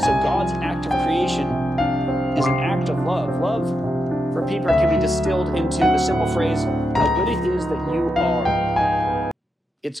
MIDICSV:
0, 0, Header, 1, 2, 480
1, 0, Start_track
1, 0, Tempo, 1167315
1, 18, Time_signature, 4, 2, 24, 8
1, 1458, Tempo, 1142857
1, 2898, Tempo, 1197605
1, 3836, End_track
2, 0, Start_track
2, 0, Title_t, "Grand piano"
2, 0, Program_c, 0, 0
2, 0, Control_c, 0, 64, 127
2, 12, Note_on_c, 0, 80, 77
2, 20, Note_on_c, 0, 36, 41
2, 25, Control_c, 0, 64, 0
2, 82, Control_c, 0, 64, 127
2, 142, Note_on_c, 0, 53, 35
2, 262, Note_on_c, 0, 62, 37
2, 331, Note_off_c, 0, 53, 0
2, 373, Note_off_c, 0, 80, 0
2, 373, Note_on_c, 0, 79, 68
2, 383, Note_on_c, 0, 60, 36
2, 451, Note_off_c, 0, 62, 0
2, 498, Note_on_c, 0, 53, 36
2, 572, Note_off_c, 0, 60, 0
2, 620, Note_on_c, 0, 48, 34
2, 690, Note_off_c, 0, 53, 0
2, 733, Note_on_c, 0, 77, 69
2, 736, Note_off_c, 0, 79, 0
2, 740, Note_on_c, 0, 62, 40
2, 811, Note_off_c, 0, 48, 0
2, 855, Note_on_c, 0, 60, 36
2, 931, Note_off_c, 0, 62, 0
2, 963, Note_off_c, 0, 36, 0
2, 970, Note_off_c, 0, 77, 0
2, 975, Note_on_c, 0, 48, 42
2, 976, Note_on_c, 0, 77, 34
2, 987, Note_on_c, 0, 84, 34
2, 1003, Note_on_c, 0, 86, 34
2, 1011, Note_on_c, 0, 96, 36
2, 1050, Note_off_c, 0, 60, 0
2, 1096, Note_on_c, 0, 53, 36
2, 1170, Note_off_c, 0, 48, 0
2, 1223, Note_on_c, 0, 62, 36
2, 1291, Note_off_c, 0, 53, 0
2, 1349, Note_on_c, 0, 60, 38
2, 1412, Note_off_c, 0, 62, 0
2, 1469, Note_on_c, 0, 53, 37
2, 1534, Note_off_c, 0, 60, 0
2, 1580, Note_on_c, 0, 48, 32
2, 1653, Note_off_c, 0, 53, 0
2, 1696, Note_on_c, 0, 62, 35
2, 1768, Note_off_c, 0, 48, 0
2, 1824, Note_on_c, 0, 60, 36
2, 1887, Note_off_c, 0, 62, 0
2, 1917, Note_off_c, 0, 77, 0
2, 1922, Note_off_c, 0, 84, 0
2, 1930, Note_off_c, 0, 86, 0
2, 1935, Note_off_c, 0, 96, 0
2, 1935, Note_on_c, 0, 76, 78
2, 1940, Note_off_c, 0, 60, 0
2, 1941, Control_c, 0, 64, 0
2, 1943, Note_on_c, 0, 38, 49
2, 2006, Control_c, 0, 64, 127
2, 2055, Note_on_c, 0, 54, 35
2, 2175, Note_on_c, 0, 62, 36
2, 2245, Note_off_c, 0, 54, 0
2, 2293, Note_on_c, 0, 60, 37
2, 2363, Note_off_c, 0, 62, 0
2, 2411, Note_off_c, 0, 76, 0
2, 2411, Note_on_c, 0, 78, 76
2, 2417, Note_on_c, 0, 54, 36
2, 2482, Note_off_c, 0, 60, 0
2, 2534, Note_on_c, 0, 45, 40
2, 2605, Note_off_c, 0, 54, 0
2, 2653, Note_on_c, 0, 62, 40
2, 2727, Note_off_c, 0, 45, 0
2, 2771, Note_on_c, 0, 60, 34
2, 2850, Note_off_c, 0, 62, 0
2, 2886, Note_off_c, 0, 38, 0
2, 2889, Note_on_c, 0, 82, 88
2, 2896, Note_on_c, 0, 37, 50
2, 2897, Note_off_c, 0, 60, 0
2, 2899, Note_off_c, 0, 78, 0
2, 2906, Control_c, 0, 64, 0
2, 2960, Control_c, 0, 64, 127
2, 3017, Note_on_c, 0, 53, 34
2, 3137, Note_on_c, 0, 63, 32
2, 3208, Note_off_c, 0, 53, 0
2, 3255, Note_on_c, 0, 59, 37
2, 3328, Note_off_c, 0, 63, 0
2, 3371, Note_off_c, 0, 82, 0
2, 3373, Note_on_c, 0, 77, 77
2, 3377, Note_on_c, 0, 53, 38
2, 3447, Note_off_c, 0, 59, 0
2, 3491, Note_on_c, 0, 79, 71
2, 3494, Note_on_c, 0, 44, 33
2, 3495, Note_off_c, 0, 77, 0
2, 3569, Note_off_c, 0, 53, 0
2, 3614, Note_off_c, 0, 79, 0
2, 3615, Note_on_c, 0, 80, 68
2, 3621, Note_on_c, 0, 63, 37
2, 3688, Note_off_c, 0, 44, 0
2, 3739, Note_on_c, 0, 59, 34
2, 3813, Note_off_c, 0, 63, 0
2, 3836, Note_off_c, 0, 37, 0
2, 3836, Note_off_c, 0, 59, 0
2, 3836, Note_off_c, 0, 80, 0
2, 3836, End_track
0, 0, End_of_file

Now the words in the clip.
So God's act of creation is an act of love. Love for Pieper can be distilled into the simple phrase, how good it is that you are. It's